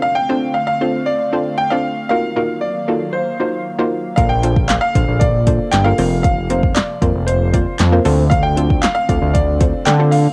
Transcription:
Already playing: analog synth pad D3 A3 C4 F5, synth pluck C4 D4 F4 A4 C5
0.02 grand piano F5
0.15 grand piano G5
0.29 synth pluck C4 D4 F4 A4 C5
0.54 grand piano F5
0.67 grand piano F5
0.81 synth pluck C4 D4 F4 A4 C5
1.06 grand piano D5
1.33 synth pluck C4 D4 F4 A4 C5
1.58 grand piano G5
1.70 synth pluck C4 D4 F4 A4 D5, grand piano F5
2.09 analog synth pad D#3 F#3 A#3, synth pluck A#3 D#4 F4 F#4 A#4, grand piano F5
2.36 synth pluck A#3 D#4 F4 F#4 A#4
2.61 grand piano D5
2.88 synth pluck A#3 D#4 F4 F#4 A4
3.13 grand piano C5
3.40 synth pluck A#3 D#4 F4 F#4 C5
3.79 synth pluck A#3 D#4 F4 F#4 C5
4.16 analog synth bass A#1, analog synth pad D3 A4, synth pluck A#3 D4 F4 A4 A#4, grand piano F5, kick, closed hi-hat
4.29 grand piano G5
4.43 synth pluck A#3 D4 F4 A4 C5, closed hi-hat
4.56 kick
4.68 grand piano F5, snare, clap, closed hi-hat
4.81 grand piano F5
4.95 analog synth bass A#1, synth pluck A#3 D4 F4 A4 C5, kick, closed hi-hat
5.08 analog synth bass A#1
5.20 grand piano D5, kick, closed hi-hat
5.47 synth pluck A#3 D4 F4 A4 C5, kick, closed hi-hat
5.71 analog synth bass G1, grand piano G5, snare, clap, closed hi-hat
5.84 synth pluck A#3 D4 F4 A4 A#4, grand piano F5
5.98 analog synth bass F1, analog synth pad C3 F3, synth pluck A#3 C4 F4 A#4 C5, open hi-hat
6.23 grand piano F5, kick, closed hi-hat
6.50 synth pluck A#3 C4 F4 A#4 C5, closed hi-hat
6.63 kick
6.75 grand piano D5, snare, clap, closed hi-hat
7.02 analog synth bass F1, synth pluck A#3 C4 F4 A#4 C5, kick, closed hi-hat
7.15 analog synth bass F1
7.27 grand piano C5, closed hi-hat
7.53 synth pluck A#3 C4 F4 A#4 D5, kick, closed hi-hat
7.79 analog synth bass F2, snare, clap, closed hi-hat
7.92 synth pluck A#3 C4 F4 A#4 C5
8.05 analog synth bass D2, analog synth pad D3 A3 C4, synth pluck C4 D4 F4 A4 C5, open hi-hat
8.30 grand piano F5, kick, closed hi-hat
8.43 grand piano G5
8.57 synth pluck C4 D4 F4 A4 C5, closed hi-hat
8.70 kick
8.82 grand piano F5, snare, clap, closed hi-hat
8.95 grand piano F5
9.09 analog synth bass D2, synth pluck C4 D4 F4 A4 D5, kick, closed hi-hat
9.22 analog synth bass D2
9.34 grand piano D5, kick, closed hi-hat
9.60 synth pluck C4 D4 F4 A4 C5, kick, closed hi-hat
9.86 analog synth bass D3, grand piano G5, snare, clap, closed hi-hat
9.99 synth pluck C4 D4 F4 A4 C5
10.11 grand piano F5, open hi-hat

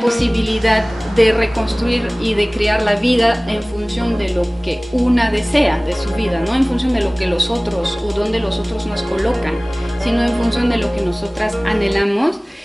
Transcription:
Already playing: analog synth pad F4 A#4 F5 G5
0.07 tenor saxophone A#3, snare, closed hi-hat, tambourine
0.19 wobble bass A#1, tambourine
0.34 closed hi-hat, tambourine
0.45 wobble bass A#1, analog synth pad F4, closed hi-hat, downlifter
0.62 closed hi-hat
0.70 analog synth pad A#4
0.95 analog synth pad D#5
1.00 closed hi-hat
1.16 closed hi-hat
1.28 tonewheel organ C#4 F4 G#4 C5, analog synth pad G#5
1.55 tonewheel organ C#4 F4 G#4 C5, closed hi-hat
1.71 closed hi-hat
1.98 tonewheel organ C#4 F4 G#4 C5
2.10 closed hi-hat
2.25 closed hi-hat
2.52 closed hi-hat
2.64 closed hi-hat
2.80 closed hi-hat
2.88 closed hi-hat
2.97 closed hi-hat
3.19 closed hi-hat
3.34 closed hi-hat
3.46 tonewheel organ C#4 F4 G#4 C5
3.62 closed hi-hat
3.89 closed hi-hat
4.01 tonewheel organ C#4 F4 G#4 C5
4.28 closed hi-hat
4.44 closed hi-hat
4.71 closed hi-hat
4.83 closed hi-hat
4.98 closed hi-hat
5.37 closed hi-hat
5.53 closed hi-hat
5.65 tonewheel organ C#4 F4 G#4 C5
5.92 tonewheel organ C#4 F4 G#4 C5, closed hi-hat
6.07 closed hi-hat
6.35 tonewheel organ C#4 F4 G#4 C5
6.46 closed hi-hat
6.62 closed hi-hat
6.89 closed hi-hat
7.01 closed hi-hat
7.16 closed hi-hat
7.55 closed hi-hat
7.71 closed hi-hat
7.83 tonewheel organ C#4 F4 G#4 C5
7.98 closed hi-hat
8.10 closed hi-hat
8.26 closed hi-hat
8.64 closed hi-hat
8.80 closed hi-hat
8.92 tonewheel organ C#4 F4 G#4 C5
9.07 closed hi-hat
9.19 wobble bass A#1, closed hi-hat
9.34 tenor saxophone A#3, closed hi-hat
9.46 tenor saxophone A#3
9.73 closed hi-hat
9.89 closed hi-hat
10.00 tenor saxophone G#3, tonewheel organ C#4 F4 G#4 C5
10.28 tonewheel organ C#4 F4 G#4 C5, closed hi-hat
10.43 closed hi-hat
10.55 tenor saxophone A#3
10.71 tonewheel organ C#4 F4 G#4 C5
10.82 tenor saxophone F3, closed hi-hat
10.98 closed hi-hat
11.25 closed hi-hat
11.37 closed hi-hat
11.52 tenor saxophone A#3, closed hi-hat
11.92 closed hi-hat

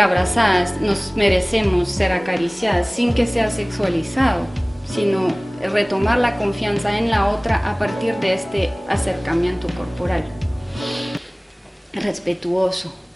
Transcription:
Already playing: felt piano F#3 C#4 E4 G#4 A4
0.14 analog synth bass F#1, felt piano F#3 C#4 E4, kick, closed hi-hat
0.20 felt piano G#4 A4
0.54 closed hi-hat, shaker
0.91 snare, closed hi-hat
1.27 analog synth bass E1, kick, snare, shaker
1.64 analog synth bass C#2, kick, closed hi-hat
1.97 felt piano F#3 C#4 E4, kick
2.02 felt piano G#4 A#4, closed hi-hat, shaker
2.11 felt piano B4
2.37 snare, closed hi-hat
2.60 felt piano F#5
2.72 felt piano E5, kick, shaker
2.96 felt piano C#5
3.07 analog synth bass B1, felt piano B2 B3 C#4, kick
3.11 felt piano A4 C#5, closed hi-hat
3.17 felt piano D4
3.46 shaker
3.83 snare, closed hi-hat
4.20 analog synth bass G#1, kick, shaker
4.56 analog synth bass F#1, kick, closed hi-hat
4.90 felt piano B2 B3 D4
4.95 felt piano A4 C#5, shaker
5.29 snare, closed hi-hat
5.68 shaker
5.99 analog synth bass B1, felt piano B2 B3 D4, kick
6.04 felt piano A4 C#5, closed hi-hat
6.13 felt piano D5
6.39 shaker
6.76 snare, closed hi-hat
7.13 analog synth bass A1, kick, shaker
7.49 analog synth bass F#1, kick, closed hi-hat
7.83 felt piano B2 B3 D4 A5
7.87 felt piano A4 B4, shaker
7.96 felt piano C#5
8.08 felt piano G#5
8.22 felt piano F#5, snare, closed hi-hat
8.45 felt piano E5
8.57 felt piano D5, kick, shaker
8.92 analog synth bass B1, felt piano B2 B3 D4, kick, closed hi-hat
8.97 felt piano A4 C#5
9.32 shaker
9.69 snare, closed hi-hat
10.05 analog synth bass G#1, kick, shaker
10.41 analog synth bass F#1, kick, closed hi-hat
10.75 felt piano B2 B3 D4
10.80 felt piano A4 C#5, shaker

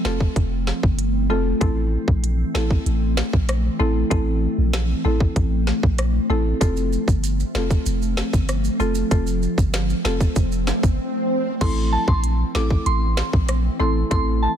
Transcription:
Already playing: ambient pad F3 A3 C4
0.05 sub bass F1, marimba A3 C4 F4 A4, snare
0.20 kick
0.36 sub bass F1, kick, closed hi-hat
0.67 snare
0.83 sub bass G1, kick
0.99 closed hi-hat
1.30 sub bass F1, marimba A3 C4 F4 A4
1.61 sub bass A1, ambient pad E3 A3 C4, marimba A3 C4 E4 A4, kick, closed hi-hat
2.08 sub bass A#1, kick
2.24 closed hi-hat
2.55 sub bass A1, marimba A3 C4 E4 A4, snare
2.71 kick
2.86 sub bass A1, closed hi-hat
3.17 snare
3.33 sub bass A#1, kick
3.49 cross-stick, closed hi-hat
3.79 sub bass A1, marimba A3 C4 E4 A4
4.11 sub bass A1, marimba A3 C4 E4 A4, kick, closed hi-hat
4.58 sub bass A#1
4.73 snare, closed hi-hat
5.05 sub bass A1, marimba A3 C4 E4 A4
5.20 kick
5.36 sub bass A1, kick, closed hi-hat
5.67 snare
5.83 sub bass A#1, kick
5.98 cross-stick, closed hi-hat
6.30 sub bass A1, marimba A3 C4 E4 A4
6.61 sub bass F1, ambient pad F3, marimba A3 C4 F4 A4, kick, closed hi-hat, maracas
6.77 maracas
6.93 maracas
7.08 sub bass G1, kick, maracas
7.24 closed hi-hat, maracas
7.40 maracas
7.55 sub bass F1, marimba A3 C4 F4 A4, snare, maracas
7.71 kick, maracas
7.86 sub bass F1, closed hi-hat, maracas
8.02 maracas
8.17 snare, maracas
8.33 sub bass G1, kick, maracas
8.49 cross-stick, closed hi-hat, maracas
8.64 maracas
8.80 sub bass F1, marimba A3 C4 F4 A4, maracas
8.95 maracas
9.11 sub bass F1, marimba A3 C4 F4 A4, kick, closed hi-hat, swell, maracas
9.27 maracas
9.43 maracas
9.58 sub bass G1, kick, maracas
9.74 snare, closed hi-hat, maracas
9.90 maracas
10.05 sub bass F1, marimba A3 C4 F4 A4, snare, maracas
10.21 kick, maracas
10.36 sub bass F1, kick, closed hi-hat, maracas
10.52 maracas
10.67 snare, high timbale, maracas
10.83 sub bass G1, kick, maracas
11.61 sub bass A1, ambient pad E3 A3 C4, marimba A3 C4 E4 A4, synth bell C6, kick, closed hi-hat, crash
11.92 synth bell A5
12.08 sub bass A#1, synth bell C6, kick
12.24 closed hi-hat
12.55 sub bass A1, marimba A3 C4 E4 A4, synth bell D6, snare
12.71 kick
12.86 sub bass A1, synth bell C6, closed hi-hat
13.17 snare
13.33 sub bass A#1, kick
13.49 cross-stick, closed hi-hat
13.80 sub bass A1, marimba A3 C4 E4 A4, synth bell C6
14.11 sub bass A1, marimba A3 C4 E4 A4, synth bell C6, kick, closed hi-hat
14.42 synth bell A5

